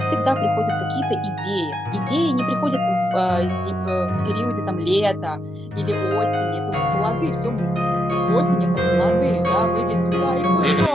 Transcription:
Already playing: G#2 D#3 C4 C5
0.00 D#5
0.36 F5
0.69 F#5
1.02 G#5
1.37 A#5
1.72 G#5
1.85 A#2
1.91 F#3
1.96 C#4
2.01 A#4
2.06 C#5
2.39 D#5
2.73 F5
3.11 F#5
3.28 F#2 F#3
3.38 C#4
3.42 A#4
3.49 C#5
3.87 D#5
4.08 G#2
4.13 D#3
4.18 C#4
4.25 G#4
4.30 D#5
5.71 G#2
5.77 D#3
5.82 C4
5.86 G#4
5.91 G#4 C5 D#5
6.11 F5
6.33 F#5
6.72 C#2 G#4 C#5 F5
6.91 F3
7.07 F4
7.26 F3
7.44 G#3
7.58 F3
7.76 F4 D#5
7.94 F3
8.10 F4 G#4 C#5
8.27 F3
8.46 F#3
8.61 F3
8.76 F1 F2 C5
8.93 F3
9.09 G#3
9.27 F3
9.45 G#3 F4 G#4 C#5
9.61 F3
9.75 G#3
9.94 F3
10.12 G#3 C#4 F4 G#4
10.28 F3
10.44 F#3 C#5
10.63 F3 A#4
10.77 G#1 G#2 D#4 G#4 C5

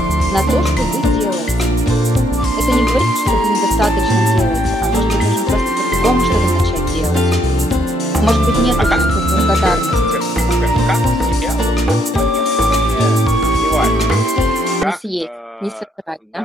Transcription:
Already playing: D3 F3 A3 C4 D4 E4 F4 C5 E5 C6
0.09 D2, shaker
0.20 kick, open hi-hat
0.37 D2, shaker
0.47 A3 C4 D4 E4 F4 D5, shaker
0.65 cross-stick, shaker
0.76 D1 A#5, open hi-hat, claves
0.93 shaker
1.03 A#1 A#3 D4 F4 A4 C5, kick, shaker
1.21 shaker
1.32 open hi-hat
1.48 A#1, claves, shaker
1.60 F4, cross-stick, shaker
1.78 shaker
1.86 A#2 A#3 D4 F4 A4, kick, open hi-hat
1.90 C5
2.05 shaker
2.15 C4, kick, shaker
2.31 A#1, shaker
2.38 D6
2.43 C6, kick, open hi-hat
2.59 A#1, shaker
2.70 A#3 D4 F4 A4 D5, shaker
2.87 cross-stick, shaker
2.99 A#2, open hi-hat
3.16 shaker
3.25 A1 A#3 C#4 E4 G4 A4 C#5 A#5, kick, shaker
3.44 shaker
3.55 open hi-hat
3.71 A1, shaker
3.82 C#4 A5, cross-stick, shaker
3.99 shaker
4.08 A2 A#3 E4 G4 A4 C#5, open hi-hat
4.26 shaker
4.38 E4 G5, kick, shaker
4.53 A1, shaker
4.65 kick, open hi-hat
4.81 A1, shaker
4.92 A#3 E4 G4 A4 E5 A#5, shaker
5.10 cross-stick, shaker
5.20 A2, open hi-hat, claves
5.37 shaker
5.46 F1 F3 C4 D4 F4 G4 A4, kick, shaker
5.50 D5 C6
5.66 shaker
5.76 open hi-hat
5.92 F1, claves, shaker
6.04 D4, cross-stick, shaker
6.19 shaker
6.30 F2 C4 F4 G4 A4, kick, open hi-hat
6.34 D5
6.48 shaker
6.59 F4, kick, shaker
6.76 F1, shaker
6.87 kick, open hi-hat
7.03 F2, shaker
7.14 C4 F4 G4 A4 F5, shaker
7.32 cross-stick, shaker
7.43 C2, open hi-hat
7.59 shaker
7.70 D2 D3 F3 A3 C4 D4 E4 F4 C5 E5, kick, shaker
7.87 shaker
7.99 open hi-hat
8.15 D2, high bongo, shaker
8.27 A4 D6, cross-stick, shaker
8.43 shaker
8.52 D1 A3 D4 E4 F4, open hi-hat
8.56 C5
8.72 shaker
8.82 E4 F6, kick, shaker
8.97 D2, high bongo, shaker
9.09 E6, kick, open hi-hat
9.25 D2, shaker
9.36 A3 C4 D4 E4 F4 D5
9.40 shaker
9.55 cross-stick, shaker
9.65 D1, open hi-hat, high bongo, claves
9.83 shaker
9.89 A#3 D4 E6
9.93 A#1 A#2 A3 D4 F4 A#4 C5 D6, kick, shaker
10.11 shaker
10.21 A#5, open hi-hat
10.36 A#1, high bongo, claves, shaker
10.49 F4, cross-stick, shaker
10.67 shaker
10.74 A#2 A3 A#3 D4 F4, kick, open hi-hat
10.79 C5
10.94 shaker
11.04 C4, kick, shaker
11.20 A#1, high bongo, shaker
11.32 kick, open hi-hat
11.48 A#1, shaker
11.58 A#3 D4 F4 A4 A#4 D5
11.62 shaker
11.77 cross-stick, shaker
11.88 A#2, open hi-hat, high bongo
12.06 shaker
12.14 A1 A#3 C#4 E4 G4 A4 D6, kick
12.18 C#4, shaker
12.34 shaker
12.45 open hi-hat
12.59 A1, high bongo, shaker
12.71 C#4, cross-stick, shaker
12.89 shaker
12.97 A2 A#3 E4 G4 A4 C#5, open hi-hat
13.16 shaker
13.26 A#4 C#6, kick, shaker
13.43 A1, high bongo, shaker
13.54 kick, open hi-hat
13.71 A1, shaker
13.81 A#3 E4 G4 A4 E5, shaker
14.00 cross-stick, shaker
14.09 A2 C6, open hi-hat, high bongo, claves
14.28 shaker
14.36 F1 F3 C4 D4 F4 G4 A4 D5, kick
14.41 shaker
14.56 shaker
14.66 open hi-hat

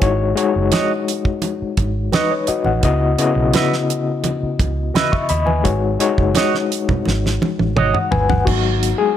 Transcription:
Already playing: E4
0.01 G#1 G#3 D#4 F#4 C#5, kick, closed hi-hat
0.36 G#3 D#4 F#4 C#5, closed hi-hat
0.56 F#1
0.71 F#4 C#5 D#5, snare, closed hi-hat, high conga
1.08 closed hi-hat
1.25 kick
1.42 closed hi-hat, muted conga
1.62 muted fingered electric bass stroke
1.77 G#1, kick, closed hi-hat, muted conga
2.12 D#4 F#4 B4 C#5 D#5, snare, closed hi-hat, high conga
2.31 C#5
2.47 F#4 D#5, muted fingered electric bass stroke, closed hi-hat
2.65 A1 F#5, high conga
2.83 C#2 C#3 B3 E4 F#4 D#5, kick, closed hi-hat, muted conga
3.18 C#3 B3 E4 F#4 D#5, closed hi-hat
3.36 B1
3.53 F#4 B4 E5, snare, closed hi-hat, high conga
3.73 snare
3.90 closed hi-hat
4.24 closed hi-hat, muted conga
4.43 muted fingered electric bass stroke
4.59 C#2, kick, closed hi-hat, muted conga
4.94 F#4 B4 D#5 E5 B5, snare, closed hi-hat, high conga
5.12 E5 C#6, kick
5.29 D#2 D#5 B5, closed hi-hat
5.46 B4 G#5, high conga
5.63 G#1 G#3 D#4 F#4 C#5, kick, closed hi-hat, muted conga
5.99 G#3 D#4 F#4 C#5, closed hi-hat
6.18 F#1, kick
6.35 F#4 C#5 D#5, snare, closed hi-hat, high conga
6.54 snare
6.72 closed hi-hat
6.89 kick, low conga
7.05 G#1, snare, muted conga
7.26 snare
7.42 high tom, muted conga
7.59 A1, high tom
7.76 G#1 F#4 C#5 D#5, mid tom, high conga
7.94 F#5, mid tom
8.11 G1 B4 G#5, floor tom
8.29 F#5, floor tom, high conga
8.45 G#1 F#3 B3 D#4 F#4, kick, crash, muted conga
8.83 closed hi-hat
8.98 G#3 G#4

